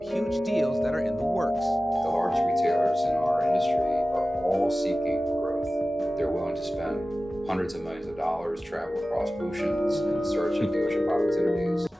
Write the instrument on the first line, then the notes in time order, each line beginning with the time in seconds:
vibraphone
Already playing: G#3 F4 G#4 C5 D#5
0.11 A#3 G#4 C5 C#5
0.47 D#5
1.21 F5
1.58 G5
1.96 G#5
2.15 G5
2.32 C4 G4 A#4 F5
2.69 D#5
3.05 D#5
3.26 F5
3.43 C4 G4 A#4 D#5
4.17 C5
4.54 D4 F4 A4 D5
4.91 E5
5.67 D5
6.06 G4
6.85 G#3 C4 G#4 A#4
8.82 A#4
9.02 D5
9.20 G#3 C5
9.40 F4
9.59 D#4 D5
9.78 F4
9.97 D#4
10.16 D#4
10.35 F4 C5
10.53 D#4
10.73 A#4
10.91 D#4 G4
11.10 G#4 A#4
11.29 F4 A#4
11.47 F3
11.66 D#4